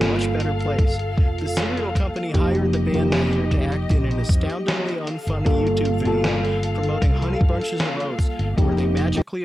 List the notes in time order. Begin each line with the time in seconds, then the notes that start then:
Already playing: G1 G3 A#3 F4 A4 F5
0.01 snare, closed hi-hat
0.21 closed hi-hat
0.40 closed hi-hat
0.60 closed hi-hat
0.79 kick, closed hi-hat
0.99 closed hi-hat
1.17 F1, kick
1.38 closed hi-hat
1.57 snare, closed hi-hat
1.77 closed hi-hat
1.95 kick, closed hi-hat
2.16 closed hi-hat
2.34 F1 F3 A#3 D#4 G4 D#5, kick, closed hi-hat
2.55 closed hi-hat
2.73 closed hi-hat
2.92 F1 F3 A#3 D#4 G4, closed hi-hat
3.12 snare, closed hi-hat
3.33 closed hi-hat
3.51 kick, closed hi-hat
3.72 closed hi-hat
3.90 A#1, kick, closed hi-hat
4.11 closed hi-hat
4.29 F2, kick
4.50 closed hi-hat
4.68 snare, closed hi-hat
4.89 closed hi-hat
5.07 A4 F5, closed hi-hat
5.27 G1, closed hi-hat
5.45 G1 G3 A#3 F4 A4, kick, closed hi-hat
5.67 closed hi-hat
5.85 closed hi-hat
6.04 G1 G3 A#3 F4 A4, closed hi-hat
6.24 snare, closed hi-hat
6.45 closed hi-hat
6.63 closed hi-hat
6.83 closed hi-hat
7.02 C2, kick, closed hi-hat
7.22 closed hi-hat
7.41 G2, kick
7.61 closed hi-hat
7.80 snare, closed hi-hat
8.00 closed hi-hat
8.19 kick, closed hi-hat
8.39 G1, closed hi-hat
8.57 F1 F3 A#3 D#4 G4 D#5, kick, closed hi-hat
8.78 closed hi-hat
8.97 closed hi-hat
9.15 F1 F3 A#3 D#4 G4, closed hi-hat